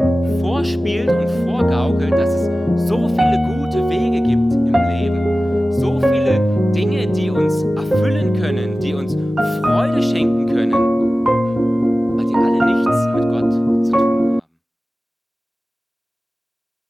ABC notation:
X:1
M:3/4
L:1/8
Q:1/4=113
K:Bbm
V:1 name="Grand piano"
d4 c2 | B2 d2 z2 | g6 | f4- f d |
c4 B2 | c4 z [ff'] | [ee']4 [dd']2 | [cc']4 [Bb] [ff'] |
[ee']4 [dd']2 |]
V:2 name="Grand piano"
F,, A, F A, F, B, | F,, A, F A, F, B, | E,, B, G B, B,, D | F,, A, A A, C, C |
A,, G, A G, E, A, | A,, G, A G, E, A, | B,, [B,DF] [B,DF] [B,DF] [B,DF] [B,DF] | B,, [B,DF] [B,DF] [B,DF] [B,DF] [B,DF] |
B,, [B,DF] [B,DF] [B,DF] [B,DF] [B,DF] |]